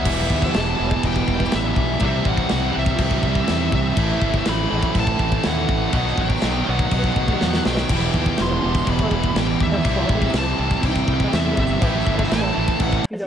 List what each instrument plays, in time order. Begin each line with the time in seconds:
Already playing: lead electric guitar E5
0.04 fingered electric bass E1, distorted electric guitar E2 B2 E3 G3, overdriven electric guitar G3 B3 E4, kick, crash, china
0.14 distorted electric guitar E3 G3
0.22 distorted electric guitar E3 G3
0.30 fingered electric bass D#2, distorted electric guitar E3 G3, kick
0.37 distorted electric guitar E3 G3
0.42 distorted electric guitar E3 G3, kick
0.52 fingered electric bass E1, distorted electric guitar E3 G3, lead electric guitar A5, snare, china
0.61 distorted electric guitar E3 G3
0.68 distorted electric guitar E3 G3
0.77 fingered electric bass E1, distorted electric guitar E2 B2 E3 G3
0.84 distorted electric guitar E3 G3
0.91 distorted electric guitar E3 G3, kick
1.00 distorted electric guitar E3 G3, kick, china
1.04 fingered electric bass E1, lead electric guitar G5
1.08 distorted electric guitar E3 G3
1.16 distorted electric guitar E3 G3, kick
1.22 distorted electric guitar E3 G3
1.28 fingered electric bass E1, distorted electric guitar E3, kick
1.32 distorted electric guitar G3
1.39 distorted electric guitar E3 G3, kick
1.46 distorted electric guitar E3 G3
1.52 fingered electric bass A1, distorted electric guitar E3, lead electric guitar E5, snare, china
1.56 distorted electric guitar G3
1.63 distorted electric guitar E3 G3
1.70 distorted electric guitar E3 G3
1.76 fingered electric bass B1, distorted electric guitar E3 G3, kick
1.84 distorted electric guitar E3 G3
1.93 distorted electric guitar E3 G3
2.00 fingered electric bass C2, distorted electric guitar C3 E3 G3 C4, overdriven electric guitar E3 E4, kick, china
2.05 distorted electric guitar C3, lead electric guitar E5
2.10 distorted electric guitar E3
2.17 distorted electric guitar C3 E3
2.25 fingered electric bass A1, distorted electric guitar C3 E3, kick
2.29 distorted electric guitar C3, lead electric guitar F#5
2.34 distorted electric guitar E3, kick
2.40 distorted electric guitar C3 E3
2.48 fingered electric bass C2, distorted electric guitar C3 E3, snare, china
2.55 distorted electric guitar C3 E3
2.63 distorted electric guitar C3 E3
2.71 distorted electric guitar C3 E3 G3 C4
2.76 fingered electric bass C2, distorted electric guitar C3, lead electric guitar E5
2.80 distorted electric guitar E3
2.86 distorted electric guitar C3 E3, kick
2.95 distorted electric guitar C3 E3, kick, china
2.99 fingered electric bass C2, distorted electric guitar E3
3.04 distorted electric guitar C3
3.10 distorted electric guitar C3 E3, kick
3.18 distorted electric guitar C3 E3
3.23 fingered electric bass C2, distorted electric guitar C3, kick
3.27 distorted electric guitar E3
3.34 distorted electric guitar C3 E3, kick
3.41 distorted electric guitar C3 E3
3.48 fingered electric bass E2, distorted electric guitar C3 E3, snare, china
3.57 distorted electric guitar C3 E3
3.65 distorted electric guitar C3 E3
3.72 fingered electric bass C2, distorted electric guitar C3 E3, lead electric guitar E5, kick
3.81 distorted electric guitar C3 E3
3.89 distorted electric guitar C3 E3
3.96 fingered electric bass A1, distorted electric guitar A2 E3 A3, overdriven electric guitar C4 E4, kick, china
4.05 distorted electric guitar A2 E3
4.12 distorted electric guitar A2 E3
4.20 fingered electric bass G1, distorted electric guitar A2 E3, kick
4.29 distorted electric guitar A2 E3
4.34 distorted electric guitar A2 E3, kick
4.44 fingered electric bass A1, distorted electric guitar A2 E3, snare, china
4.49 distorted electric guitar A2 E3, lead electric guitar B5
4.60 distorted electric guitar A2 E3
4.68 fingered electric bass A1, distorted electric guitar A2 E3 A3
4.73 distorted electric guitar A2 E3
4.83 distorted electric guitar A2 E3, kick
4.91 distorted electric guitar A2 E3, kick, china
4.96 fingered electric bass A1, distorted electric guitar A2, lead electric guitar A5
5.00 distorted electric guitar E3
5.07 distorted electric guitar A2 E3, kick
5.15 distorted electric guitar A2 E3
5.19 fingered electric bass A1, distorted electric guitar A2, kick
5.24 distorted electric guitar E3
5.30 distorted electric guitar A2 E3, kick
5.37 distorted electric guitar A2 E3
5.43 fingered electric bass D#2, distorted electric guitar A2 E3, snare, china
5.48 lead electric guitar F#5
5.53 distorted electric guitar A2 E3
5.61 distorted electric guitar A2 E3
5.68 fingered electric bass A1, distorted electric guitar A2 E3, kick
5.77 distorted electric guitar A2 E3
5.85 distorted electric guitar A2 E3
5.93 fingered electric bass B1, distorted electric guitar B2 D#3 F#3 B3, overdriven electric guitar D#3 D#4, kick, china
5.97 distorted electric guitar B2, lead electric guitar F#5
6.02 distorted electric guitar D#3
6.09 distorted electric guitar B2 D#3
6.18 fingered electric bass A1, distorted electric guitar B2 D#3, lead electric guitar G5, kick
6.25 distorted electric guitar B2 D#3
6.30 distorted electric guitar B2, kick
6.34 distorted electric guitar D#3
6.41 fingered electric bass B1, distorted electric guitar B2 D#3, snare, china
6.47 distorted electric guitar B2 D#3
6.56 distorted electric guitar B2 D#3
6.63 distorted electric guitar B2 D#3 B3
6.68 fingered electric bass B1, distorted electric guitar B2 F#3, lead electric guitar F#5
6.72 distorted electric guitar B2 D#3
6.79 distorted electric guitar B2 D#3, kick
6.87 distorted electric guitar B2 D#3, china
6.92 fingered electric bass B1, distorted electric guitar B2, kick
6.96 distorted electric guitar D#3
7.03 distorted electric guitar B2 D#3, kick
7.11 distorted electric guitar B2 D#3
7.16 fingered electric bass B1, distorted electric guitar B2 D#3, kick
7.26 distorted electric guitar B2 D#3, kick
7.33 distorted electric guitar B2 D#3
7.41 fingered electric bass E2, distorted electric guitar B2 D#3, snare
7.51 distorted electric guitar B2 D#3, snare
7.58 distorted electric guitar B2 D#3
7.65 fingered electric bass B1, distorted electric guitar B2 D#3, lead electric guitar G5, snare
7.73 distorted electric guitar B2 D#3, snare
7.81 distorted electric guitar B2 D#3
7.89 fingered electric bass E1, distorted electric guitar E2 B2 E3 G3, overdriven electric guitar G3 B3 E4, kick, china, crash
7.98 distorted electric guitar E3 G3
8.05 distorted electric guitar E3 G3
8.13 fingered electric bass D#2, distorted electric guitar E3 G3, kick
8.21 distorted electric guitar E3 G3
8.26 distorted electric guitar E3 G3, kick
8.36 distorted electric guitar E3 G3, snare, china
8.40 fingered electric bass E1, lead electric guitar C6
8.44 distorted electric guitar E3 G3
8.52 distorted electric guitar E3 G3
8.59 distorted electric guitar B2 E3 G3
8.64 fingered electric bass E1, distorted electric guitar E2 E3
8.69 distorted electric guitar G3
8.75 distorted electric guitar E3 G3, kick
8.83 fingered electric bass E1, distorted electric guitar E3 G3, kick, china
8.90 distorted electric guitar E3 G3, lead electric guitar B5
8.99 distorted electric guitar E3 G3, kick
9.06 distorted electric guitar E3 G3
9.11 fingered electric bass E1, distorted electric guitar E3, kick
9.17 distorted electric guitar G3
9.22 distorted electric guitar E3 G3, kick
9.29 distorted electric guitar E3 G3
9.36 fingered electric bass A1, distorted electric guitar E3 G3, lead electric guitar G5, snare, china
9.45 distorted electric guitar E3 G3
9.52 distorted electric guitar E3 G3
9.60 fingered electric bass D#2, distorted electric guitar E3 G3, lead electric guitar E5, kick
9.68 distorted electric guitar E3 G3
9.76 distorted electric guitar E3 G3
9.83 fingered electric bass C2, distorted electric guitar C3 E3 G3 C4, overdriven electric guitar E3, kick, china
9.89 distorted electric guitar C3, overdriven electric guitar E4
9.93 distorted electric guitar E3
10.00 distorted electric guitar C3 E3
10.06 fingered electric bass A1, distorted electric guitar C3 E3, kick
10.13 distorted electric guitar C3 E3
10.22 distorted electric guitar C3 E3, kick
10.30 fingered electric bass C2, distorted electric guitar C3 E3, snare, china
10.37 distorted electric guitar C3 E3, lead electric guitar A5
10.45 distorted electric guitar C3 E3
10.52 distorted electric guitar C3 E3
10.57 fingered electric bass C2, distorted electric guitar C3 E3 G3 C4
10.67 distorted electric guitar C3 E3, kick
10.75 distorted electric guitar C3 E3
10.82 fingered electric bass C2, distorted electric guitar C3 E3, lead electric guitar G5, kick, china
10.90 distorted electric guitar C3 E3
10.96 distorted electric guitar C3 E3, kick
11.05 fingered electric bass C2, distorted electric guitar C3 E3, kick
11.12 distorted electric guitar C3 E3
11.20 distorted electric guitar C3 E3, kick
11.29 distorted electric guitar C3 E3
11.33 fingered electric bass E2, distorted electric guitar C3 E3, lead electric guitar E5, snare, china
11.42 distorted electric guitar C3 E3
11.51 distorted electric guitar C3 E3
11.57 fingered electric bass G1, distorted electric guitar C3 E3, lead electric guitar E5, kick
11.65 distorted electric guitar C3 E3
11.73 distorted electric guitar C3 E3
11.80 fingered electric bass A1, distorted electric guitar A2 E3 A3, overdriven electric guitar C4, kick, china
11.84 overdriven electric guitar E4
11.89 distorted electric guitar A2 E3
11.97 distorted electric guitar A2 E3
12.05 fingered electric bass G1, distorted electric guitar A2 E3, kick
12.11 distorted electric guitar A2 E3
12.19 distorted electric guitar A2 E3, kick
12.27 distorted electric guitar A2 E3
12.31 fingered electric bass A1, distorted electric guitar A2, lead electric guitar A5, snare, china
12.36 distorted electric guitar E3
12.42 distorted electric guitar A2 E3
12.49 distorted electric guitar A2 E3
12.54 fingered electric bass A1, distorted electric guitar A2 E3 A3
12.58 distorted electric guitar A2
12.65 distorted electric guitar A2 E3, kick
12.73 distorted electric guitar A2 E3
12.80 fingered electric bass A1, distorted electric guitar A2 E3, lead electric guitar F#5, kick, china
12.88 distorted electric guitar A2 E3
12.93 distorted electric guitar A2 E3, kick